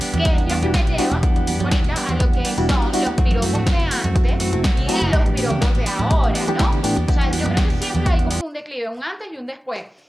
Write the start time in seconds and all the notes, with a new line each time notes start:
Already playing: G3 B3 D4 E4 F#5
0.01 E3 B3 D4 G4, muted fingered electric bass stroke, open hi-hat, tambourine
0.14 E2 B3 D4 G4, closed hi-hat, tambourine, low conga
0.25 G3 B3 D4 E4 F#5, kick, closed hi-hat, tambourine, high conga
0.38 closed hi-hat, tambourine
0.49 E3 B3 D4 G4, open hi-hat, tambourine
0.62 E1 G3 B3 D4 E4 F#4 G4, closed hi-hat, tambourine, high conga
0.74 E3 B3 D4 G4, kick, snare, closed hi-hat
0.87 B1, closed hi-hat, tambourine
0.98 E3 G3 B3 D4 E4 F#4 G4, muted fingered electric bass stroke, open hi-hat, tambourine
1.11 E1, closed hi-hat, tambourine, high conga
1.22 E2 E3 G3 B3 D4 E4 G4 F#5, kick, closed hi-hat, tambourine
1.36 closed hi-hat, tambourine, low conga
1.46 E3 B3 D4 G4, open hi-hat, tambourine, high conga
1.60 G2 B3 D4 G4, closed hi-hat, tambourine, low conga
1.71 E2 E3 B3 D4 G4, kick, snare, closed hi-hat, tambourine
1.84 E1 B3 D4 G4, closed hi-hat, tambourine, high conga
1.95 E3 B3 D4 G4, muted fingered electric bass stroke, open hi-hat, tambourine
2.08 E2 B3 D4 G4, closed hi-hat, tambourine, low conga
2.20 G3 B3 D4 E4 F#5, kick, closed hi-hat, tambourine, high conga
2.33 closed hi-hat, tambourine
2.44 E3 B3 D4 G4, open hi-hat, tambourine
2.57 E1 G3 B3 D4 E4 F#4 G4, closed hi-hat, tambourine, high conga
2.69 E3 G3 B3 D4 E4 F#4 G4, kick, snare, closed hi-hat, tambourine
2.82 closed hi-hat, tambourine
2.93 E3 G3 B3 D4 E4 F#4 G4, open hi-hat, tambourine
3.07 closed hi-hat, tambourine, high conga
3.17 F#2 E3 F#3 A3 C4 E4 F#4, kick, closed hi-hat, tambourine
3.31 closed hi-hat, tambourine, low conga
3.42 E3 A3 C4 F#4, open hi-hat, tambourine, high conga
3.55 A2 A3 C4 F#4, closed hi-hat, tambourine, low conga
3.66 F#2 E3 A3 C4, kick, snare, closed hi-hat
3.79 F#1 A3 C4 F#4, closed hi-hat, tambourine, high conga
3.90 E3 A3 C4 F#4, muted fingered electric bass stroke, open hi-hat, tambourine
4.03 F#2 A3 C4 F#4, closed hi-hat, tambourine, low conga
4.15 F#3 A3 C4 E4 F#4, kick, closed hi-hat, tambourine, high conga
4.29 closed hi-hat, tambourine
4.39 E3 A3 C4 F#4, open hi-hat, tambourine
4.52 F#1 F#3 A3 C4 E4 F#4, closed hi-hat, tambourine, high conga
4.63 E3 A3 C4 F#4, kick, snare, closed hi-hat, tambourine
4.77 C2, closed hi-hat, tambourine
4.88 E3 F#3 A3 C4 E4 F#4, muted fingered electric bass stroke, open hi-hat, tambourine
5.01 F#1, closed hi-hat, tambourine, high conga
5.12 A2 E3 A3 B3 D4 G4, kick, closed hi-hat, tambourine
5.26 closed hi-hat, tambourine, low conga
5.37 E3 B3 D4 G4, open hi-hat, tambourine, high conga
5.49 D3 B3 D4 G4, closed hi-hat, tambourine, low conga
5.61 A2 E3 B3 D4 G4, kick, snare, closed hi-hat
5.74 A1 B3 D4 G4, closed hi-hat, tambourine, high conga
5.85 E3 B3 D4 G4, muted fingered electric bass stroke, open hi-hat, tambourine
5.98 A2 B3 D4 G4, closed hi-hat, tambourine, low conga
6.10 E3 A3 B3 D4 G4, kick, closed hi-hat, tambourine, high conga
6.24 closed hi-hat, tambourine
6.34 E3 B3 D4 G4, open hi-hat, tambourine
6.47 E3 A3 B3 D4 G4, closed hi-hat, tambourine, high conga
6.59 E3 A3 B3 D4 G4, kick, snare, closed hi-hat, tambourine
6.72 D3, closed hi-hat, tambourine
6.83 A2 E3 A3 B3 D4 G4, open hi-hat, tambourine
6.96 E2 B3 D4 G4, closed hi-hat, tambourine, high conga
7.08 E2 E3 G3 B3 D4 E4 G4 F#5, kick, closed hi-hat, tambourine
7.21 closed hi-hat, tambourine, low conga
7.32 E3 B3 D4 G4, open hi-hat, tambourine, high conga
7.45 G2 B3 D4 G4, closed hi-hat, tambourine, low conga
7.57 E2 E3 B3 D4 G4, kick, snare, closed hi-hat
7.70 E1 B3 D4 G4, closed hi-hat, tambourine, high conga
7.81 E3 B3 D4 G4, muted fingered electric bass stroke, open hi-hat, tambourine
7.94 E2 B3 D4 G4, closed hi-hat, tambourine, low conga
8.06 G3 B3 D4 E4 F#5, kick, closed hi-hat, tambourine, high conga
8.19 closed hi-hat, tambourine
8.30 E3 B3 D4 G4, open hi-hat, tambourine